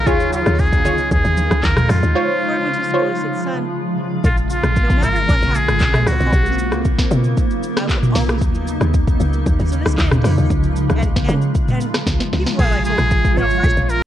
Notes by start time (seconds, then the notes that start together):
Already playing: C#3 D#4
0.06 D#2 F3 G#3 F4 G#4 C#5, kick, low conga, shaker
0.20 shaker
0.33 F4, shaker
0.46 D#2, cross-stick, shaker
0.59 G#4, kick, shaker
0.72 kick, shaker
0.85 C#2 F4 G#4 C#5, low conga, shaker
0.98 shaker
1.11 D#2 G#4, kick, low conga, shaker
1.25 D#2, shaker
1.37 high conga, shaker
1.51 C#2, cross-stick, high conga, shaker
1.63 D#2 A#4, kick, clap, low conga, shaker
1.76 cross-stick, mid tom, high conga, shaker
1.89 F2 F4, cross-stick, open hi-hat, high conga, shaker
2.03 D#2, shaker
2.15 C3 F3 G#3 F4 C5 C#5
2.94 F4 C5 C#5
4.24 A#1 C#3 G#3 A#3 C4 F4, kick, shaker
4.37 shaker
4.50 F4, shaker
4.64 A#1, cross-stick, shaker
4.76 kick, shaker
4.90 kick, shaker
5.02 G#1 A#4, shaker
5.16 shaker
5.29 A#1, kick, shaker
5.42 A#1, shaker
5.55 G#4, shaker
5.68 G#1, cross-stick, shaker
5.81 A#1, kick, clap, shaker
5.94 cross-stick, mid tom, shaker
6.07 C#2 F#4, cross-stick, open hi-hat, shaker
6.20 A#1, shaker
6.33 B1 F#3 B3 D#4, kick, shaker
6.46 shaker
6.59 shaker
6.72 C#2, cross-stick, shaker
6.85 kick, shaker
6.99 kick, snare, shaker
7.11 B2, shaker
7.24 shaker
7.37 kick, shaker
7.51 shaker
7.63 shaker
7.77 cross-stick, snare, shaker
7.89 kick, clap, shaker
8.03 mid tom, shaker
8.15 B1, snare, open hi-hat, shaker
8.29 cross-stick, shaker
8.42 D#2 F3 G#3, kick, shaker
8.55 shaker
8.67 shaker
8.81 D#2, cross-stick, shaker
8.94 kick, shaker
9.07 kick, shaker
9.20 C#2, shaker
9.33 shaker
9.46 D#2, kick, shaker
9.59 D#2, shaker
9.72 shaker
9.86 C#2, cross-stick, shaker
9.98 D#2, kick, clap, shaker
10.11 cross-stick, mid tom, shaker
10.24 F2, cross-stick, open hi-hat, shaker
10.38 D#2, shaker
10.50 C#2 C3 F3 F4, kick, shaker
10.63 shaker
10.76 shaker
10.90 C#2, cross-stick, shaker
11.02 kick, shaker
11.16 kick, snare, shaker
11.28 C#3, shaker
11.42 shaker
11.55 kick, shaker
11.68 mid tom, shaker
11.81 shaker
11.94 cross-stick, snare, shaker
12.07 C#2, kick, snare, shaker
12.20 snare, shaker
12.33 C#2, snare, open hi-hat, shaker
12.46 snare, shaker
12.59 A#1 C#3 A#3 G#4, kick, crash
12.72 shaker
12.85 G#4, shaker
12.98 A#1, cross-stick, shaker
13.11 kick, shaker
13.25 kick, shaker
13.37 G#1 C#5, shaker
13.50 shaker
13.64 A#1, kick, shaker
13.77 A#1, shaker
13.83 C#5
13.89 A#4, shaker